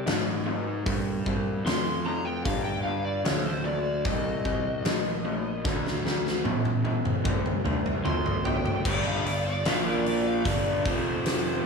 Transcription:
0.06 G#2 C3 A3, snare, open hi-hat
0.46 C3 A3
0.86 G2 C3 G3, kick, open hi-hat
1.26 C3 G3, kick
1.65 F2 C3 A3 C6, snare, open hi-hat
2.06 C3 A3 A#5
2.25 G5
2.45 G2 D3 F5, kick, open hi-hat
2.64 G5
2.83 G2 D3 F5
3.05 D5
3.25 D2 G2 E3 C#5, snare, open hi-hat
3.46 C5
3.64 G2 E3 D5
4.05 C2 C3 G3 D#5, kick, open hi-hat
4.45 C3 G3, kick
4.85 A#1 C3 A3, snare, open hi-hat
5.25 C3 A3
5.65 D2 D3 A3, kick, snare
5.86 snare
6.05 D3 A3, snare
6.27 snare
6.44 A1 D3 B3, high tom
6.65 high tom
6.85 D3 B3, high tom
7.05 mid tom
7.24 C2 D3 A3, kick, mid tom
7.46 mid tom
7.65 D3 A3, mid tom
7.86 mid tom
8.04 D2 D3 B3 C6, mid tom
8.26 floor tom
8.45 D3 B3 G5, floor tom
8.66 floor tom
8.85 G1 G2 D3 G3 D5, kick, crash
9.06 F5
9.25 G1 G2 D3 D5, open hi-hat
9.47 D5
9.65 A#1 A#2 F3 A#3 F5, snare, open hi-hat
9.88 D5
10.06 D5, open hi-hat
10.27 F5
10.45 G1 G2 D3 G3 D5, kick, open hi-hat
10.85 F1 F2 C3 F3 C5, kick, open hi-hat
11.26 snare, open hi-hat

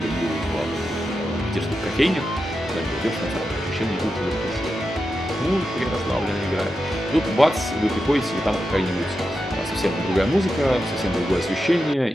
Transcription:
Already playing: A2 E3 A3 D#4 D#5
0.10 A1 A2 E3 A3, kick, open hi-hat
0.25 D#2 A2 E3 A3
0.30 C#4 C#5
0.41 E1 E2 B2 E3 G#3 G#4, kick, open hi-hat
0.58 E1
0.74 E1 E2 B2 E3, open hi-hat
0.90 E1 E2 B2 E3
1.06 B1 E2 B2 E3, snare
1.23 E1
1.39 E1 E2 B2 E3, kick, mid tom
1.54 G#1 E2 B2 E3, floor tom
1.70 A1 A2 E3 A3, kick, crash
1.86 A1 A2 E3 A3, crash
1.96 kick
2.03 A1 A2 E3 A3 A5, snare, crash
2.19 A1 A2 E3 A3 C6, crash
2.35 E1 E2 B2 E3 G5, kick, crash
2.52 E1 E2 B2 E3 E5, crash
2.67 E1 E2 B2 E3 D#5, snare, crash
2.83 A1 A2 E3 A3 D5, kick, crash
3.00 A1 A2 E3 A3 E5, crash
3.15 A1 A2 E3 A3 C5, crash
3.26 kick
3.32 A1 A2 E3 A3 A4, snare, crash
3.49 F#1 F#2 C#3 F#3, kick, crash
3.65 F#1 F#2 C#3 F#3, crash
3.82 F#1 F#2 C#3 F#3, crash
3.98 F#1 F#2 C#3 F#3, snare, crash
4.14 F#1 F#2 C#3 F#3 B4, crash
4.31 A1 A2 E3 A3, kick, crash
4.46 A1 A2 E3 A3, crash
4.51 C#5
4.56 kick
4.63 A1 A2 E3 A3, snare, crash
4.79 A1 A2 E3 A3 E5, crash
4.96 E1 E2 B2 E3 F#5, kick, crash
5.11 E1 E2 B2 E3, crash
5.28 G#1 E2 B2 E3 C#6, snare, crash
5.45 A1 A2 E3 A3, kick, crash
5.61 A1 A2 E3 A3 C#6, crash
5.77 A1 A2 E3 A3, crash
5.86 kick
5.93 F1 A2 E3 A3, snare, crash
6.09 F#1 F#2 C#3 F#3, kick, crash
6.25 F#1 F#2 C#3 F#3, crash
6.42 F#1 F#2 C#3 F#3, crash
6.57 F#1 F#2 C#3 F#3, snare, crash
6.74 F#1 F#2 C#3 F#3 B4, crash
6.90 A1 A2 E3 A3, kick, crash
7.06 A1 A2 E3 A3, crash
7.10 C#5
7.16 kick
7.23 A1 A2 E3 A3, snare, crash
7.39 A1 A2 E3 A3 E5, crash
7.56 E1 E2 B2 E3 F#5, kick, crash
7.72 E1 E2 B2 E3, crash
7.88 E1 E2 B2 E3 C#6, snare, crash
8.04 A1 A2 E3 A3, kick, crash
8.19 A1 A2 E3 A3 C#6, crash
8.37 A1 A2 E3 A3, crash
8.45 kick
8.53 A1 A2 E3 A3, snare, crash
8.69 F#1 F#2 C#3 F#3, kick, crash
8.85 F#1 F#2 C#3 F#3, crash
9.01 F#1 F#2 C#3 F#3 D5, crash
9.18 F#1 F#2 C#3 F#3 E5, snare, crash
9.34 G#1 F#2 C#3 F#3 F#5, crash
9.50 A1 A2 E3 A3 A5, kick, crash
9.66 A1 A2 E3 A3 A5, crash
9.75 kick
9.82 A1 A2 E3 A3, snare, crash
9.98 A1 A2 E3 A3, crash
10.15 E1 E2 B2 E3, kick, crash
10.31 E1 E2 B2 E3, crash
10.48 E1 E2 B2 E3, snare, crash
10.64 A1 A2 E3 A3, kick, crash
10.80 A1 A2 E3 A3, crash
10.96 A1 A2 E3 A3 C#5, crash
11.06 kick
11.12 A1 A2 E3 A3, snare, crash
11.28 F#1 F#2 C#3 F#3 B4, kick, crash
11.45 F#2 C#3 F#3 E5
11.61 F#2 C#3 F#3 C#5
11.77 F#2 C#3 F#3 D4 D5 E5

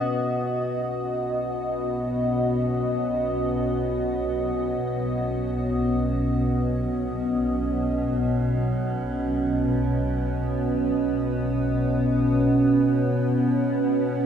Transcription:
Already playing: F#4 D#5
0.08 B1 B2
0.45 B3
1.00 C#4
13.65 F#4

